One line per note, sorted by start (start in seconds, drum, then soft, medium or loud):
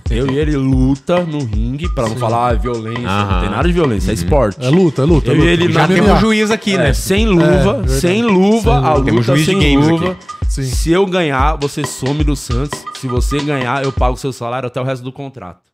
0.06 kick loud
0.06 shaker medium
0.21 shaker soft
0.29 cross-stick loud
0.42 kick medium
0.51 shaker medium
0.73 kick loud
0.95 shaker medium
1.17 cross-stick loud
1.31 shaker soft
1.40 shaker medium
1.53 kick loud
1.53 shaker soft
1.84 kick medium
1.84 claves medium
1.84 shaker medium
1.98 shaker soft
2.06 cross-stick loud
2.21 claves medium
2.29 shaker medium
2.43 claves soft
2.50 kick loud
2.65 claves medium
2.74 shaker medium
2.88 claves soft
2.96 cross-stick loud
3.10 shaker soft
3.18 claves soft
3.18 shaker medium
3.31 kick loud
3.31 shaker soft
3.62 kick loud
3.62 shaker medium
3.77 shaker soft
3.84 cross-stick loud
3.98 kick medium
4.06 shaker medium
4.28 kick loud
4.51 shaker soft
4.73 cross-stick loud
4.87 shaker soft
4.96 shaker medium
5.09 kick loud
5.09 shaker soft
5.39 kick medium
5.39 claves medium
5.39 shaker medium
5.54 shaker soft
5.62 cross-stick loud
5.76 claves medium
5.84 shaker medium
5.98 claves soft
6.06 kick loud
6.21 claves medium
6.29 shaker soft
6.42 claves soft
6.51 cross-stick loud
6.65 shaker soft
6.74 claves soft
6.74 shaker medium
6.87 kick medium
6.87 shaker soft
7.17 kick loud
7.17 shaker medium
7.32 shaker soft
7.40 cross-stick loud
7.53 kick medium
7.62 shaker medium
7.84 kick loud
8.06 shaker medium
8.29 cross-stick loud
8.42 shaker soft
8.51 shaker medium
8.64 kick loud
8.64 shaker soft
8.95 kick medium
8.95 claves medium
8.95 shaker medium
9.09 shaker soft
9.17 cross-stick loud
9.31 claves medium
9.40 shaker medium
9.53 claves medium
9.61 kick loud
9.76 claves medium
9.84 shaker medium
9.98 claves soft
10.06 cross-stick loud
10.21 shaker soft
10.29 claves medium
10.29 shaker medium
10.42 kick loud
10.42 shaker soft
10.73 kick loud
10.73 shaker medium
10.87 shaker soft
11.39 kick loud
11.62 open hi-hat medium
11.62 shaker medium
11.84 cross-stick loud
11.98 shaker soft
12.06 cross-stick medium
12.06 open hi-hat medium
12.06 shaker medium
12.20 kick loud
12.20 shaker soft
12.50 kick medium
12.50 open hi-hat medium
12.50 claves medium
12.50 shaker medium
12.65 shaker soft
12.73 cross-stick loud
12.87 claves medium
12.95 open hi-hat medium
12.95 shaker medium
13.09 claves medium
13.17 kick loud
13.31 claves medium
13.39 cross-stick medium
13.39 open hi-hat medium
13.39 shaker medium
13.53 claves soft
13.61 cross-stick loud
13.75 shaker soft
13.84 open hi-hat medium
13.84 claves medium
13.84 shaker medium
13.97 kick loud
13.97 shaker soft